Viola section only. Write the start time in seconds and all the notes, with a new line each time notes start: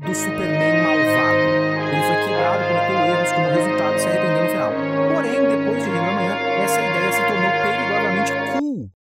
0.63 D#4 C5
1.80 D#4 C5
2.97 D#4 C5
4.13 D#4 C5
4.71 C#4 A#4
5.29 C#4 A#4
6.42 C#4 A#4
7.54 C#4 A#4